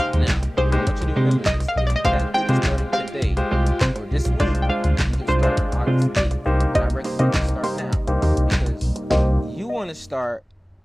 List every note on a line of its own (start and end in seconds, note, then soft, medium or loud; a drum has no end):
0.00 2.02 C3 medium
0.00 0.11 G#3 medium
0.00 0.13 G#3 medium
0.00 4.36 G#3 medium
0.00 2.02 A#3 medium
0.00 0.11 D#4 medium
0.00 0.13 D#4 medium
0.00 0.11 G4 medium
0.00 0.13 G4 medium
0.00 2.02 G4 medium
0.00 0.11 C5 medium
0.00 0.13 C5 medium
0.00 0.59 F5 loud
0.13 0.24 D#2 medium
0.13 0.26 G#3 medium
0.13 0.26 D#4 medium
0.13 0.26 G4 medium
0.13 0.25 C5 medium
0.13 closed hi-hat medium
0.28 0.48 C2 loud
0.28 kick loud
0.28 snare loud
0.28 clap loud
0.28 closed hi-hat medium
0.43 muted clean electric guitar stroke soft
0.43 closed hi-hat medium
0.57 0.78 C2 medium
0.57 0.73 G#3 medium
0.57 0.72 D#4 medium
0.57 0.65 G4 soft
0.57 0.71 G4 medium
0.57 1.49 C5 medium
0.57 0.65 C5 medium
0.57 0.71 C5 medium
0.72 1.30 G#3 medium
0.72 1.30 D#4 medium
0.72 1.30 G4 medium
0.72 1.30 C5 medium
0.72 muted clean electric guitar stroke soft
0.72 closed hi-hat medium
0.87 kick loud
0.87 closed hi-hat medium
1.01 1.12 C2 loud
1.01 muted clean electric guitar stroke medium
1.01 closed hi-hat soft
1.16 1.37 C3 loud
1.16 1.32 G#3 medium
1.16 1.30 D#4 medium
1.16 1.30 G4 medium
1.16 1.30 C5 medium
1.31 muted clean electric guitar stroke soft
1.31 closed hi-hat medium
1.46 1.66 C2 medium
1.46 1.69 D#5 loud
1.46 muted clean electric guitar stroke soft
1.46 kick loud
1.46 snare medium
1.46 clap loud
1.46 closed hi-hat medium
1.60 muted clean electric guitar stroke soft
1.60 closed hi-hat medium
1.68 1.77 F5 medium
1.75 1.95 B1 medium
1.75 1.87 D#5 medium
1.87 1.96 D5 medium
1.87 muted clean electric guitar stroke soft
1.87 closed hi-hat medium
1.96 2.05 D#5 medium
2.04 2.25 C2 loud
2.04 2.20 G#3 medium
2.04 2.26 G#3 medium
2.04 2.19 C4 medium
2.04 2.26 F4 medium
2.04 6.42 F4 medium
2.04 4.38 G4 medium
2.04 2.26 G4 medium
2.04 2.18 G4 medium
2.04 2.26 C5 medium
2.04 2.18 C5 loud
2.04 2.32 F5 loud
2.04 kick loud
2.04 closed hi-hat medium
2.19 muted clean electric guitar stroke soft
2.19 closed hi-hat soft
2.34 2.46 G#3 medium
2.34 2.46 C4 medium
2.34 2.46 G4 medium
2.34 2.47 C5 medium
2.34 2.95 G5 loud
2.49 2.59 C3 loud
2.49 2.92 G#3 medium
2.49 2.61 G#3 medium
2.49 2.61 C4 medium
2.49 2.92 F4 medium
2.49 2.92 G4 medium
2.49 2.61 G4 medium
2.49 2.61 C5 medium
2.49 2.92 C5 medium
2.49 closed hi-hat medium
2.63 2.84 C2 loud
2.63 kick loud
2.63 snare medium
2.63 clap loud
2.63 closed hi-hat medium
2.78 muted clean electric guitar stroke soft
2.78 closed hi-hat medium
2.93 3.08 G#3 medium
2.93 3.07 C4 medium
2.93 3.07 G4 medium
2.93 3.06 C5 medium
2.93 3.84 F5 loud
3.07 muted clean electric guitar stroke soft
3.07 closed hi-hat medium
3.22 3.43 C2 loud
3.22 kick loud
3.22 closed hi-hat medium
3.37 3.88 G#3 medium
3.37 3.88 F4 medium
3.37 3.88 G4 medium
3.37 3.88 C5 medium
3.37 muted clean electric guitar stroke soft
3.37 closed hi-hat soft
3.51 3.72 C2 loud
3.51 3.67 G#3 medium
3.51 3.66 C4 medium
3.51 3.66 G4 medium
3.51 3.65 C5 loud
3.66 muted clean electric guitar stroke soft
3.66 closed hi-hat medium
3.81 3.91 C3 loud
3.81 4.42 C5 medium
3.81 muted clean electric guitar stroke soft
3.81 kick loud
3.81 snare medium
3.81 clap loud
3.81 closed hi-hat medium
3.96 muted clean electric guitar stroke soft
3.96 closed hi-hat medium
4.11 4.21 C2 medium
4.25 4.35 B1 medium
4.25 muted clean electric guitar stroke soft
4.25 closed hi-hat medium
4.40 4.70 C2 loud
4.40 9.07 C3 medium
4.40 4.55 G#3 medium
4.40 4.83 G#3 medium
4.40 6.44 G#3 medium
4.40 4.83 D4 medium
4.40 6.44 D4 medium
4.40 4.54 D4 medium
4.40 4.83 F4 medium
4.40 4.54 F4 medium
4.40 4.84 C5 medium
4.40 4.53 C5 medium
4.40 4.63 D5 loud
4.40 kick loud
4.40 closed hi-hat medium
4.55 muted clean electric guitar stroke soft
4.55 closed hi-hat medium
4.62 4.69 G5 medium
4.69 4.81 G#3 medium
4.69 4.82 D4 medium
4.69 4.82 F4 medium
4.69 4.82 C5 medium
4.69 5.30 F5 loud
4.84 4.94 D2 medium
4.84 4.97 G#3 medium
4.84 4.97 D4 medium
4.84 4.96 F4 medium
4.84 4.96 C5 medium
4.84 closed hi-hat medium
4.99 5.19 C2 loud
4.99 kick loud
4.99 snare loud
4.99 clap loud
4.99 closed hi-hat medium
5.13 muted clean electric guitar stroke soft
5.13 closed hi-hat medium
5.28 5.48 C2 medium
5.28 5.44 G#3 medium
5.28 5.42 D4 loud
5.28 5.35 F4 soft
5.28 5.42 F4 loud
5.28 5.36 C5 medium
5.28 6.19 C5 medium
5.28 5.42 C5 loud
5.43 6.01 G#3 medium
5.43 6.01 D4 medium
5.43 6.01 F4 medium
5.43 6.01 C5 medium
5.43 muted clean electric guitar stroke soft
5.43 closed hi-hat medium
5.57 kick loud
5.57 closed hi-hat medium
5.72 5.82 C2 loud
5.72 muted clean electric guitar stroke soft
5.72 closed hi-hat soft
5.87 6.07 C3 medium
5.87 6.02 G#3 medium
5.87 6.01 D4 medium
5.87 6.01 F4 loud
5.87 6.00 C5 loud
6.02 muted clean electric guitar stroke medium
6.02 closed hi-hat medium
6.16 6.37 C2 loud
6.16 6.77 D5 medium
6.16 muted clean electric guitar stroke soft
6.16 kick loud
6.16 snare medium
6.16 clap loud
6.16 closed hi-hat medium
6.31 muted clean electric guitar stroke soft
6.31 closed hi-hat medium
6.46 6.66 C2 loud
6.46 9.08 G3 medium
6.46 7.05 A#3 medium
6.46 9.08 A#3 medium
6.46 7.05 D#4 medium
6.46 9.08 D#4 medium
6.46 7.05 G4 medium
6.46 7.05 C5 medium
6.60 muted clean electric guitar stroke medium
6.60 closed hi-hat medium
6.75 6.95 C2 loud
6.75 6.91 A#3 medium
6.75 6.89 D#4 medium
6.75 6.89 G4 medium
6.75 6.89 C5 medium
6.75 7.16 D#5 loud
6.75 kick loud
6.75 closed hi-hat medium
6.90 muted clean electric guitar stroke soft
6.90 closed hi-hat medium
7.04 7.17 A#3 medium
7.04 7.17 D#4 medium
7.04 7.17 G4 medium
7.04 7.17 C5 medium
7.04 open hi-hat medium
7.19 7.29 C3 medium
7.19 7.63 A#3 medium
7.19 7.32 A#3 medium
7.19 7.63 D#4 medium
7.19 7.32 D#4 medium
7.19 7.63 G4 medium
7.19 7.32 G4 medium
7.19 7.31 C5 medium
7.19 7.63 C5 medium
7.19 7.65 D#5 medium
7.19 closed hi-hat medium
7.34 7.54 C2 loud
7.34 kick loud
7.34 snare loud
7.34 clap loud
7.34 closed hi-hat medium
7.49 muted clean electric guitar stroke medium
7.49 closed hi-hat medium
7.63 7.79 A#3 medium
7.63 7.78 D#4 medium
7.63 7.77 G4 loud
7.63 8.77 C5 medium
7.63 7.77 C5 loud
7.63 open hi-hat medium
7.78 muted clean electric guitar stroke soft
7.78 closed hi-hat medium
7.93 kick loud
7.93 closed hi-hat medium
8.07 8.18 C2 medium
8.07 8.58 A#3 medium
8.07 8.58 D#4 medium
8.07 8.58 G4 medium
8.07 8.58 C5 medium
8.07 muted clean electric guitar stroke soft
8.07 closed hi-hat soft
8.22 8.32 D#2 loud
8.22 8.38 A#3 medium
8.22 8.36 D#4 medium
8.22 8.36 G4 medium
8.22 8.36 C5 medium
8.22 open hi-hat medium
8.37 8.47 C2 loud
8.37 muted clean electric guitar stroke medium
8.37 closed hi-hat medium
8.52 8.72 C2 loud
8.52 muted clean electric guitar stroke soft
8.52 kick loud
8.52 snare medium
8.52 clap loud
8.52 closed hi-hat medium
8.66 muted clean electric guitar stroke soft
8.66 closed hi-hat medium
8.81 8.91 B1 medium
8.81 open hi-hat medium
8.96 muted clean electric guitar stroke soft
8.96 closed hi-hat medium
9.10 9.38 C2 loud
9.10 9.38 C3 medium
9.10 9.38 G3 medium
9.10 9.28 A#3 medium
9.10 9.38 A#3 medium
9.10 9.38 D#4 medium
9.10 9.28 D#4 medium
9.10 9.38 G4 medium
9.10 9.29 G4 medium
9.10 9.38 C5 medium
9.10 9.29 C5 medium
9.10 9.38 D#5 medium
9.10 snare loud
9.10 floor tom loud